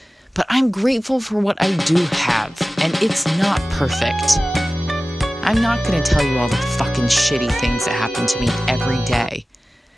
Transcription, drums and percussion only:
1.62 snare medium
1.79 snare medium
1.95 snare medium
2.12 snare medium
2.29 snare medium
2.61 snare medium
2.77 snare medium
2.93 snare medium
3.09 snare medium
3.26 snare medium
3.42 snare medium
3.56 kick loud
3.56 closed hi-hat medium
4.23 closed hi-hat medium
4.55 snare medium
4.55 closed hi-hat medium
5.20 kick medium
5.20 closed hi-hat medium
5.53 kick medium
5.53 snare soft
5.53 closed hi-hat medium
6.19 closed hi-hat medium
6.51 snare medium
6.51 closed hi-hat medium
7.17 closed hi-hat medium
7.50 kick loud
7.50 closed hi-hat medium
8.15 closed hi-hat soft
8.47 snare medium
8.47 closed hi-hat medium
9.13 kick medium
9.13 closed hi-hat medium

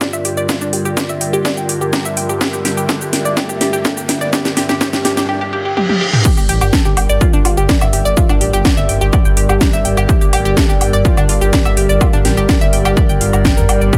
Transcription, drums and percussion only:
0.01 kick loud
0.01 snare medium
0.01 shaker medium
0.13 shaker medium
0.25 open hi-hat loud
0.25 shaker soft
0.37 shaker soft
0.49 kick loud
0.49 snare medium
0.49 shaker medium
0.61 shaker soft
0.73 open hi-hat loud
0.85 shaker soft
0.97 kick loud
0.97 snare medium
0.97 shaker medium
1.09 shaker soft
1.21 open hi-hat loud
1.21 shaker soft
1.33 shaker soft
1.45 kick loud
1.45 snare medium
1.45 shaker medium
1.57 shaker soft
1.69 open hi-hat loud
1.69 shaker soft
1.81 shaker soft
1.93 kick loud
1.93 snare medium
1.93 shaker medium
2.05 shaker medium
2.17 open hi-hat loud
2.17 shaker soft
2.29 shaker soft
2.41 kick loud
2.41 snare medium
2.41 shaker medium
2.53 shaker soft
2.65 snare medium
2.65 open hi-hat loud
2.77 shaker soft
2.89 kick loud
2.89 snare medium
2.89 shaker medium
3.01 shaker soft
3.13 snare medium
3.13 open hi-hat loud
3.13 shaker soft
3.25 shaker soft
3.37 kick loud
3.37 snare medium
3.37 shaker medium
3.49 shaker soft
3.61 snare medium
3.61 open hi-hat loud
3.61 shaker soft
3.73 shaker soft
3.85 kick loud
3.85 snare medium
3.85 shaker medium
3.97 shaker medium
4.09 snare medium
4.09 open hi-hat loud
4.09 shaker soft
4.21 shaker soft
4.33 kick loud
4.33 snare medium
4.33 shaker medium
4.45 snare medium
4.45 shaker soft
4.57 snare loud
4.57 open hi-hat loud
4.57 shaker soft
4.69 snare medium
4.69 shaker soft
4.81 kick loud
4.81 snare loud
4.81 shaker medium
4.93 snare medium
4.93 shaker soft
5.05 snare loud
5.05 open hi-hat loud
5.05 shaker soft
5.17 snare medium
5.17 shaker soft
5.77 high tom medium
5.89 high tom medium
6.13 mid tom medium
6.25 kick loud
6.25 crash loud
6.25 shaker medium
6.37 shaker soft
6.49 open hi-hat loud
6.61 low woodblock medium
6.61 shaker soft
6.73 kick loud
6.73 snare loud
6.73 shaker medium
6.85 shaker soft
6.97 open hi-hat medium
6.97 low woodblock medium
6.97 shaker soft
7.09 shaker soft
7.21 kick loud
7.21 shaker medium
7.33 shaker soft
7.45 open hi-hat loud
7.45 low woodblock medium
7.45 shaker soft
7.57 shaker soft
7.69 kick loud
7.69 snare loud
7.69 shaker medium
7.81 low woodblock medium
7.81 shaker medium
7.93 open hi-hat loud
7.93 shaker soft
8.05 shaker soft
8.17 kick loud
8.17 shaker medium
8.29 low woodblock medium
8.29 shaker soft
8.41 open hi-hat loud
8.53 shaker soft
8.65 kick loud
8.65 snare loud
8.65 low woodblock medium
8.65 shaker medium
8.77 shaker soft
8.89 open hi-hat medium
8.89 shaker soft
9.01 shaker soft
9.13 kick loud
9.13 low woodblock soft
9.13 shaker medium
9.25 shaker soft
9.37 open hi-hat loud
9.37 shaker soft
9.49 low woodblock medium
9.49 shaker soft
9.61 kick loud
9.61 snare loud
9.61 shaker medium
9.73 shaker medium
9.85 open hi-hat loud
9.85 shaker soft
9.97 low woodblock soft
9.97 shaker soft
10.09 kick loud
10.09 shaker medium
10.21 shaker soft
10.33 open hi-hat loud
10.33 low woodblock medium
10.45 shaker soft
10.57 kick loud
10.57 snare loud
10.57 shaker medium
10.69 shaker soft
10.81 open hi-hat loud
10.81 low woodblock medium
10.81 shaker soft
10.93 shaker soft
11.05 kick loud
11.05 shaker medium
11.17 low woodblock medium
11.17 shaker soft
11.29 open hi-hat loud
11.29 shaker soft
11.41 shaker soft
11.53 kick loud
11.53 snare loud
11.53 shaker medium
11.65 low woodblock medium
11.65 shaker medium
11.77 open hi-hat loud
11.77 shaker soft
11.89 shaker soft
12.01 kick loud
12.01 low woodblock medium
12.01 shaker medium
12.13 shaker soft
12.25 snare medium
12.25 open hi-hat loud
12.37 shaker soft
12.49 kick loud
12.49 snare loud
12.49 low woodblock medium
12.49 shaker medium
12.61 shaker soft
12.73 open hi-hat loud
12.73 shaker soft
12.85 low woodblock medium
12.85 shaker soft
12.97 kick loud
12.97 shaker medium
13.09 shaker soft
13.21 open hi-hat loud
13.21 shaker soft
13.33 low woodblock soft
13.33 shaker soft
13.45 kick loud
13.45 snare loud
13.45 shaker medium
13.57 shaker medium
13.69 open hi-hat medium
13.69 low woodblock medium
13.69 shaker soft
13.81 shaker soft
13.93 kick loud
13.93 shaker medium

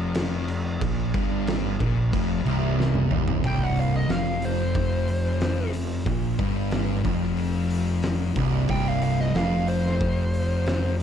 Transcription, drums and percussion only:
0.14 snare loud
0.14 crash loud
0.48 crash medium
0.81 kick loud
0.81 crash medium
1.14 kick loud
1.14 crash medium
1.47 snare loud
1.47 crash medium
1.80 kick loud
1.80 crash medium
2.13 kick loud
2.13 crash medium
2.46 crash medium
2.80 snare medium
2.95 high tom medium
3.11 mid tom loud
3.28 floor tom loud
3.44 kick loud
3.44 open hi-hat medium
3.76 open hi-hat medium
4.09 snare loud
4.09 open hi-hat medium
4.42 open hi-hat medium
4.74 kick loud
4.74 open hi-hat medium
5.08 open hi-hat medium
5.41 snare loud
5.41 open hi-hat medium
5.73 open hi-hat medium
6.06 kick loud
6.06 open hi-hat medium
6.39 kick loud
6.39 open hi-hat medium
6.71 snare loud
6.71 open hi-hat medium
7.04 kick loud
7.04 open hi-hat medium
7.22 snare soft
7.37 open hi-hat medium
7.70 open hi-hat medium
8.03 snare loud
8.03 open hi-hat medium
8.36 kick loud
8.36 open hi-hat medium
8.68 kick loud
8.68 open hi-hat medium
9.02 open hi-hat medium
9.19 snare soft
9.35 snare loud
9.35 open hi-hat medium
9.68 open hi-hat medium
9.86 snare soft
10.01 kick loud
10.01 open hi-hat medium
10.34 open hi-hat medium
10.66 snare loud
10.66 open hi-hat medium

